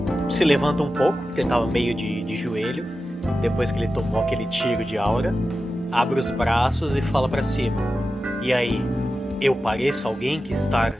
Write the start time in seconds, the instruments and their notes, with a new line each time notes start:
0.06 fretless electric bass A#1, tine electric piano F3 A#3 C4 D4
0.10 tine electric piano A4
0.51 hollow-body jazz guitar D4 A4 C5
0.96 hollow-body jazz guitar D4 A4 C5
1.41 fretless electric bass C2, tine electric piano F3 A#3 C4 D4
1.46 tine electric piano E4
2.63 hollow-body jazz guitar D4 A4 C5
3.23 fretless electric bass G1, tine electric piano F3 A3 B3 E5
3.28 tine electric piano G4
4.14 hollow-body jazz guitar F4 B4 E5
4.60 hollow-body jazz guitar F4 B4 E5
5.05 fretless electric bass A1, tine electric piano F3 A3 B3 E4
5.10 tine electric piano A4
5.96 tine electric piano F3 A3 B3 E4
6.01 tine electric piano A4
6.24 hollow-body jazz guitar F4 B4 E5
6.42 fretless electric bass E1
6.86 fretless electric bass G#1, tine electric piano E3 G#3 B3 D4
6.91 tine electric piano G#4
7.31 fretless electric bass A1, tine electric piano G3 A3 C4
7.36 tine electric piano D4 A4
7.77 hollow-body jazz guitar C#4 F#4 B4
7.95 hollow-body jazz guitar D4 G4 C5
8.24 hollow-body jazz guitar D4 G4 C5
8.67 fretless electric bass B1, tine electric piano G3 B3 C4 D4
8.72 tine electric piano A4
9.89 hollow-body jazz guitar D4 G4 C5
10.51 fretless electric bass G1, tine electric piano G3 B3 C4 D4
10.56 tine electric piano B4